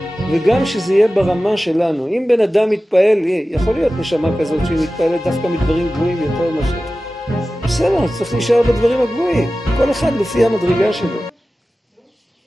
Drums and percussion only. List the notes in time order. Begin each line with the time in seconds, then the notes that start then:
3.57 taiko
4.59 taiko
5.61 taiko
6.62 taiko
7.64 taiko
8.65 taiko
9.67 taiko
10.69 taiko high
11.03 taiko high